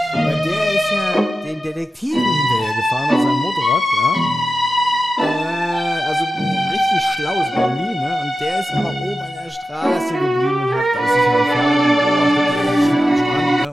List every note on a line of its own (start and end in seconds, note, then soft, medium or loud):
0.00 0.13 F5 medium
0.15 0.96 D#2 medium
0.15 0.97 D#2 medium
0.15 1.66 D#5 medium
1.15 1.91 G#3 medium
1.15 1.91 D#4 medium
1.15 1.92 F#4 medium
1.15 1.91 C5 soft
2.14 2.93 B1 medium
2.14 2.94 B2 medium
2.14 2.60 B5 medium
2.63 3.11 A5 medium
3.12 3.90 B3 medium
3.12 3.90 D4 medium
3.12 3.90 F#4 medium
3.12 3.90 D5 medium
3.12 3.63 B5 medium
3.65 4.16 C#6 medium
4.14 5.00 E1 medium
4.14 5.01 E2 medium
4.14 5.22 B5 medium
5.19 6.08 B3 medium
5.19 6.08 D4 medium
5.19 6.09 G4 soft
5.19 6.09 E5 soft
5.19 5.78 A5 medium
5.78 6.35 G5 medium
6.37 7.36 F#1 medium
6.37 7.36 F#2 medium
6.37 7.55 G5 medium
7.57 8.46 A#3 soft
7.57 8.46 C#4 soft
7.57 8.46 F#4 soft
7.57 8.47 C#5 soft
7.57 9.86 F#5 medium
8.73 9.65 C#2 soft
9.85 10.72 A#3 soft
9.85 10.72 C#4 soft
9.85 10.12 E4 medium
9.85 10.72 F#4 soft
9.85 10.72 C#5 soft
10.16 10.43 F#4 medium
10.43 10.71 G4 medium
10.72 10.98 A#4 medium
10.98 13.65 B1 medium
10.98 13.65 D4 medium
10.98 11.49 B4 medium
10.98 13.03 D5 medium
10.98 11.99 F#5 medium
11.51 12.56 A4 medium
12.01 13.04 F#5 soft
12.57 12.82 G4 medium
12.82 13.07 E4 medium
13.06 13.59 F#4 medium
13.06 13.65 F#5 medium
13.06 13.65 B5 medium
13.60 13.65 E4 medium